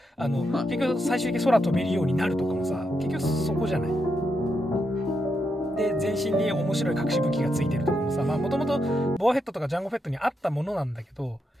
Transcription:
0.18 1.68 A#2 soft
0.36 0.64 F3 soft
0.53 0.81 D4 soft
0.71 0.98 A#4 soft
0.88 1.15 F4 soft
1.05 1.32 D4 soft
1.22 1.49 F3 soft
1.38 1.65 A#3 soft
1.56 1.72 F3 soft
1.73 3.19 F#2 soft
1.90 2.16 F#3 soft
2.05 2.33 C#4 soft
2.22 2.49 A#4 soft
2.39 2.66 F#4 soft
2.56 2.83 C#4 soft
2.72 2.99 F#3 soft
2.90 3.16 C#3 soft
3.06 3.22 F#3 soft
3.23 4.69 D#2 medium
3.38 3.65 F#3 soft
3.55 3.82 F4 soft
3.71 3.98 A#4 soft
3.88 4.15 F#4 soft
4.04 4.32 F4 soft
4.21 4.49 F#3 soft
4.38 4.66 A#2 soft
4.55 4.73 F#3 soft
4.71 6.30 C2 soft
4.89 5.17 G3 soft
5.07 5.35 D#4 soft
5.24 5.53 D5 soft
5.43 5.71 G4 soft
5.60 5.89 D#4 soft
5.76 6.08 G3 soft
5.76 6.33 D#5 medium
5.96 6.27 G2 soft
6.15 6.34 G3 soft
6.33 7.84 A#1 soft
6.33 7.12 D5 medium
6.51 6.80 D3 soft
6.69 6.97 A#3 soft
6.87 7.14 F4 soft
7.03 7.31 D4 soft
7.11 7.37 C5 medium
7.21 7.48 A#3 soft
7.37 7.65 D3 soft
7.37 7.87 A#4 medium
7.55 7.82 F2 soft
7.72 7.88 D3 soft
7.87 9.17 F#2 soft
7.87 8.89 G#4 medium
8.06 8.32 C#3 soft
8.22 8.48 A#3 soft
8.38 8.65 F#4 soft
8.54 8.82 C#4 soft
8.72 8.99 A#3 soft
8.88 9.16 C#3 soft
8.88 9.17 A#4 medium
9.06 9.17 F#3 soft

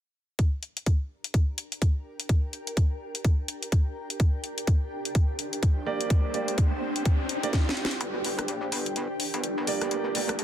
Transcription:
0.39 10.44 D4 medium
0.39 kick loud
0.39 closed hi-hat medium
0.61 5.23 A#4 medium
0.61 closed hi-hat soft
0.69 10.44 G4 medium
0.77 closed hi-hat medium
0.86 kick loud
0.86 closed hi-hat medium
1.24 closed hi-hat medium
1.30 10.44 G5 medium
1.30 kick loud
1.30 closed hi-hat medium
1.58 closed hi-hat medium
1.72 closed hi-hat medium
1.82 kick loud
1.82 closed hi-hat medium
2.20 closed hi-hat medium
2.29 kick loud
2.29 closed hi-hat medium
2.53 closed hi-hat soft
2.67 closed hi-hat soft
2.77 kick loud
2.77 closed hi-hat medium
3.15 closed hi-hat soft
3.25 kick loud
3.25 closed hi-hat medium
3.48 closed hi-hat medium
3.63 closed hi-hat soft
3.72 kick loud
3.72 closed hi-hat medium
4.10 closed hi-hat medium
4.20 kick loud
4.20 closed hi-hat medium
4.20 riser medium
4.44 closed hi-hat soft
4.58 closed hi-hat soft
4.67 kick loud
4.67 closed hi-hat medium
5.05 8.72 C5 medium
5.05 closed hi-hat soft
5.15 kick loud
5.15 closed hi-hat medium
5.39 closed hi-hat medium
5.53 closed hi-hat soft
5.63 kick loud
5.63 closed hi-hat medium
5.86 6.32 A#3 medium
5.86 6.32 G4 medium
5.86 6.32 D5 loud
6.01 closed hi-hat soft
6.10 kick loud
6.10 closed hi-hat medium
6.34 6.51 A#3 medium
6.34 6.51 G4 medium
6.34 6.51 D5 medium
6.34 closed hi-hat soft
6.48 closed hi-hat soft
6.58 kick loud
6.58 closed hi-hat medium
6.96 closed hi-hat soft
7.05 kick loud
7.05 closed hi-hat medium
7.29 closed hi-hat medium
7.43 7.51 A#3 loud
7.43 7.51 G4 medium
7.43 7.51 D5 loud
7.43 closed hi-hat soft
7.53 kick loud
7.53 snare medium
7.53 closed hi-hat medium
7.69 snare medium
7.77 closed hi-hat soft
7.85 snare medium
7.91 closed hi-hat soft
8.01 8.47 G1 loud
8.01 closed hi-hat medium
8.01 riser medium
8.24 open hi-hat loud
8.39 cross-stick medium
8.39 closed hi-hat medium
8.45 8.71 A#1 loud
8.45 10.44 A#4 medium
8.45 closed hi-hat medium
8.72 9.08 G1 loud
8.72 open hi-hat loud
8.86 closed hi-hat medium
8.96 closed hi-hat medium
9.20 open hi-hat loud
9.34 9.55 G1 loud
9.34 closed hi-hat medium
9.44 closed hi-hat medium
9.58 9.90 G1 loud
9.67 10.13 A#3 medium
9.67 10.13 G4 medium
9.67 10.13 D5 loud
9.67 open hi-hat loud
9.81 cross-stick medium
9.81 closed hi-hat medium
9.91 10.37 G1 medium
9.91 closed hi-hat medium
10.15 10.32 A#3 medium
10.15 10.32 G4 medium
10.15 10.32 D5 medium
10.15 open hi-hat loud
10.29 cross-stick medium
10.29 closed hi-hat medium
10.39 10.44 F1 medium
10.39 closed hi-hat medium

